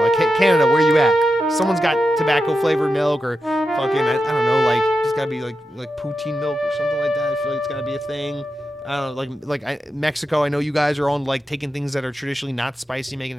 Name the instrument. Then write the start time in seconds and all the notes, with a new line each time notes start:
trumpet
Already playing: A#4
0.15 A4
0.40 A#4
1.41 D#4
1.66 F4
1.92 A#4
2.17 A4
2.42 G4
3.42 D#4
3.67 F4
3.81 G4
3.98 A4
4.14 A4
5.85 D5